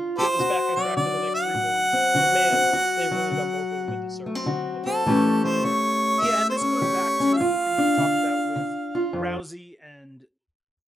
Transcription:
Already playing: D3 D4 F4
0.18 F4 G4 A4 C5
0.39 D2 F#4
0.76 F#3 D5
0.97 D3 D5
1.35 F#5
1.55 A2
1.93 C4
2.15 D3 F#4
2.52 C4
2.73 D2 F#4
3.11 F#3
3.31 D3
3.88 A2
4.26 A3
4.35 C4
4.46 D3 F#4
4.86 C4 A4
5.06 A2 E3 A3 C#4 G4
5.44 A3 C5
5.64 E3 C#5
6.21 E2 E5
6.50 C5
6.58 C#4 C#5
6.81 E3 G4
7.20 C#4
7.33 E5 F5
7.40 G2 F4
7.78 D4
7.98 D3
8.56 D3
8.95 F4
9.13 F2

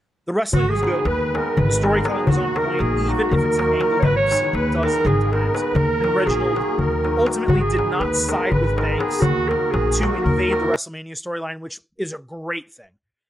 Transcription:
0.53 G#1 F#4, darbuka dum
0.70 G#4
0.81 D#3 G#3 B3 D#4, darbuka tek
1.05 D#2 B4, darbuka tek
1.34 D#3 G#3 B3 D#4 A#4, darbuka tek
1.46 darbuka tek
1.57 G#1 B4, darbuka dum
1.83 D#3 G#3 B3 D#4 A#4, darbuka tek
2.05 D#3 G#3 B3 D#4 G#4, darbuka tek
2.27 D#2 F#4, darbuka dum
2.56 D#3 F#3 A#3 D#4 A#4, darbuka tek
2.79 A#1 G#4, darbuka tek
2.95 darbuka tek
3.07 D#3 F#3 A#3 D#4 F#4
3.21 darbuka tek
3.31 D#2 A#4, darbuka dum
3.58 D#3 F#3 A#3 D#4, darbuka tek
3.78 D#3 F#3 A#3 D#4, darbuka tek
3.99 G#1 B4 C#5, darbuka dum
4.04 B4
4.16 C#5
4.31 D#3 G#3 B3 D#4, darbuka tek
4.53 D#2 B4, darbuka tek
4.70 darbuka tek
4.83 D#3 G#3 B3 D#4 A#4, darbuka tek
4.95 darbuka tek
5.05 G#1 G#4, darbuka dum
5.32 D#3 G#3 B3 D#4 A#4, darbuka tek
5.54 D#3 G#3 B3 D#4 B4, darbuka tek
5.74 D#2 A#4, darbuka dum
6.04 D#3 F#3 A#3 D#4, darbuka tek
6.26 A#1 G#4, darbuka tek
6.55 D#3 F#3 A#3 D#4, darbuka tek
6.69 darbuka tek
6.78 D#2 A#4, darbuka dum
6.92 darbuka tek
7.04 D#3 F#3 A#3 D#4, darbuka tek
7.16 darbuka tek
7.26 D#3 F#3 A#3 D#4, darbuka tek
7.38 darbuka tek
7.48 G#1 F#4, darbuka dum
7.60 G#4
7.77 D#3 G#3 B3 D#4, darbuka tek
7.99 D#2 B4, darbuka tek
8.15 darbuka tek
8.28 D#3 G#3 B3 D#4 A#4, darbuka tek
8.40 darbuka tek
8.51 G#1 B4, darbuka dum
8.76 D#3 G#3 B3 D#4 A#4, darbuka tek
8.98 D#3 G#3 B3 D#4 G#4, darbuka tek
9.20 D#2 F#4, darbuka dum
9.48 D#3 F#3 A#3 D#4 A#4, darbuka tek
9.71 A#1 G#4, darbuka tek
9.88 darbuka tek
10.01 D#3 F#3 A#3 D#4 F#4, darbuka tek
10.15 darbuka tek
10.23 D#2 A#4, darbuka dum
10.50 D#3 F#3 A#3 D#4, darbuka tek
10.71 D#3 F#3 A#3

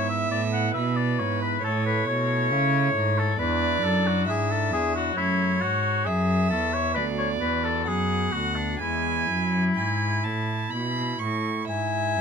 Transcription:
Already playing: G#2 B3 E4 E5
0.09 E5
0.31 A2 D5
0.53 F#5
0.74 B2 B4 E5
0.96 D5
1.19 G#2 C#5
1.42 B4
1.60 A2 A3 E4 C#5
1.64 A2 A4
1.86 B4
2.07 B2 C#5
2.51 C#3
2.95 G#2
3.18 A4
3.35 E2 G#3 D4 E4 B4 D5
3.40 E2
3.83 F#2 A4
4.06 F#4
4.27 G#2 G#4 E5
4.51 A4
4.71 E2 G#4
4.96 F#4
5.12 F#2 A3 C#4 C#5
5.17 F#2 E4
5.61 G#2 F#4
6.05 F#2 G#4 E5
6.50 E2 A4
6.73 C#5
6.93 D2 B3 F#4 B4 D5
7.18 C#5
7.41 E2 B4
7.64 A4
7.87 F#2 G#4 F#5
8.32 D2 F#4
8.56 D4
8.77 G#3 B3 E4 G#5
8.81 E2
9.29 F#2
9.75 G#2 G#5
10.23 A2 A5
10.70 B2 B5
11.19 A2 C#6
11.68 G#2 E5 G#5
12.16 F#2

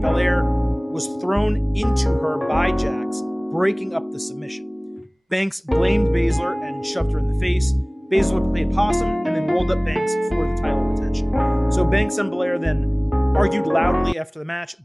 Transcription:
0.04 A#1 C4 C#4
0.08 D#4 G#4
1.36 G#1
1.83 C2 C4 G#4
2.06 C#4 A#4
2.41 F4 C#5
2.51 F1 A3 C4
2.56 D#4 F4
2.64 F#4
5.69 A#1 C4 C#4 A#4
5.73 D#4 G#4
6.30 G#4
7.00 G#1
7.47 C2
8.15 F1 A3 C4
8.20 F#3 D#4
8.88 D#1 F4
9.25 D#4
9.48 F4
9.59 F#1 F4
9.96 A4
10.30 F1 F4
10.64 F1 A3 C#4 D#4 G#4
11.01 F1
11.33 A#1 C4 C#4
11.38 D#4 G#4
12.65 G#1
13.12 C2 C4 G#4
13.35 C#4 A#4
13.70 F4 C#5
13.81 F1 A3 C4
13.85 D#4 F4
13.94 F#4

